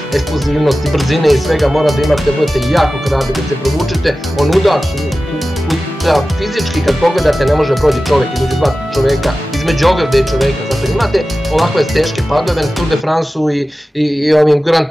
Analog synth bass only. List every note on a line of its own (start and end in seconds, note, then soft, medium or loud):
0.12 0.24 D2 medium
0.27 0.38 D2 medium
0.42 0.53 D1 loud
0.71 0.82 D2 loud
0.86 0.97 D2 medium
1.00 1.12 D2 loud
1.30 1.41 D2 medium
1.45 1.56 D2 medium
1.59 1.71 D2 loud
1.89 2.00 D2 medium
2.03 2.15 D2 medium
2.18 2.29 D1 loud
2.48 2.59 D1 loud
2.62 2.74 D1 medium
2.77 2.88 D2 loud
3.06 3.18 D2 medium
3.21 3.32 D1 medium
3.36 3.47 D2 loud
3.65 3.77 D2 loud
3.80 3.91 A1 medium
3.95 4.06 E2 loud
4.24 4.35 E2 medium
4.39 4.50 E2 medium
4.53 4.65 E2 loud
4.83 4.94 E2 loud
4.98 5.09 E2 medium
5.12 5.24 E1 loud
5.42 5.53 E2 medium
5.56 5.68 E2 medium
5.71 5.82 E2 loud
6.01 6.12 E2 loud
6.15 6.27 E2 medium
6.30 6.41 E2 loud
6.59 6.71 E2 medium
6.74 6.85 E2 medium
6.89 7.00 E1 loud
7.18 7.30 E1 medium
7.33 7.44 E1 medium
7.48 7.59 E2 loud
7.77 7.88 E1 medium
7.92 8.03 D2 medium
8.07 8.18 E2 loud
8.36 8.47 E1 loud
8.51 8.62 E2 medium
8.65 8.77 A1 loud
8.95 9.06 A1 loud
9.09 9.21 A1 medium
9.24 9.36 A1 loud
9.53 9.65 A1 medium
9.68 9.80 A1 medium
9.83 9.94 A2 loud
10.12 10.24 A1 medium
10.27 10.38 A1 medium
10.42 10.53 A1 loud
10.71 10.83 A1 loud
10.86 10.97 A1 medium
11.01 11.12 A1 loud
11.30 11.41 A1 loud
11.45 11.56 A1 medium
11.59 11.71 A2 loud
11.89 12.00 A2 medium
12.04 12.15 A2 medium
12.18 12.30 A1 loud
12.47 12.59 A1 loud
12.62 12.74 A2 medium
12.77 12.88 A1 loud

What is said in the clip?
eksplozivnosti, brzine i svega mora da imate, budete jako hrabri, da se provučete onuda kuda da fizički kad pogledate ne može prođe čovek između dva čoveka, između ograde i čoveka, zato imate ovakve teške padove na Tour de France-u i, i, i ovim Grand